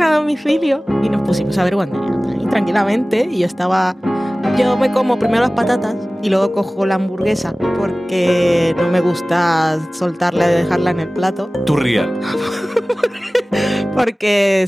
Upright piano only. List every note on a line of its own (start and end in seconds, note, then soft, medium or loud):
0.00 0.48 F#3 medium
0.00 0.48 G#3 medium
0.00 0.49 C4 medium
0.00 0.49 D#4 medium
0.00 0.50 G#4 medium
0.87 1.67 F3 medium
0.87 1.67 G#3 medium
0.87 1.68 C#4 medium
0.87 1.68 G#4 medium
1.91 2.34 F3 medium
1.91 2.35 G#3 medium
1.91 2.35 C4 medium
1.91 2.36 C#4 medium
1.91 2.36 G#4 medium
2.44 3.63 F3 medium
2.44 3.63 G#3 medium
2.44 3.64 C4 medium
2.44 3.64 C#4 medium
2.44 3.65 G#4 medium
4.03 4.36 F3 medium
4.03 4.36 G#3 medium
4.03 4.37 C4 medium
4.03 4.37 C#4 medium
4.03 4.37 G#4 medium
4.43 5.34 G#3 loud
4.43 5.35 C4 loud
4.43 5.35 D#4 loud
4.43 4.46 G4 loud
4.43 4.54 G4 loud
4.54 5.39 G#4 loud
5.60 6.79 G3 medium
5.60 6.79 G#3 medium
5.60 6.80 C4 medium
5.60 6.80 D#4 medium
5.60 6.81 A#4 medium
7.60 8.05 F#3 medium
7.60 8.05 A#3 medium
7.60 8.06 C#4 medium
7.60 8.06 F4 medium
7.60 8.07 A#4 loud
8.23 8.66 F#3 medium
8.23 8.67 A#3 medium
8.23 8.67 C#4 medium
8.23 8.68 F4 medium
8.23 8.68 C5 medium
8.75 9.94 F#3 medium
8.75 9.94 A#3 medium
8.75 9.95 C#4 medium
8.75 9.95 F4 medium
8.75 9.96 C5 loud
10.35 11.64 G#3 medium
10.35 11.64 C4 medium
10.35 11.65 D#4 medium
10.35 11.65 F#4 medium
10.35 11.66 C5 medium
11.95 13.12 G#3 medium
11.95 13.12 C4 medium
11.95 13.13 D#4 medium
11.95 13.13 F#4 medium
11.95 13.13 C5 medium
13.51 14.03 G#3 medium
13.51 14.03 C4 medium
13.51 14.03 D#4 medium
13.51 14.03 G4 medium
13.51 13.62 A#4 medium
13.62 14.03 C5 medium